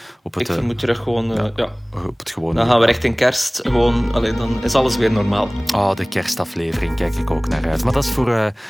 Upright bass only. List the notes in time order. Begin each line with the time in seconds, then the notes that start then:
0.60 G#1
2.52 G#1
2.90 D#2
3.67 G#1
4.27 G#1
4.65 G#1
5.59 D#2
6.75 G#1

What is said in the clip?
Op het, ik vermoed terug gewoon... Ja, ja, Op het gewone... Dan gaan we echt in kerst gewoon... Allee, dan is alles weer normaal. Oh, de kerstaflevering kijk ik ook naar uit. Maar dat is voor, uh,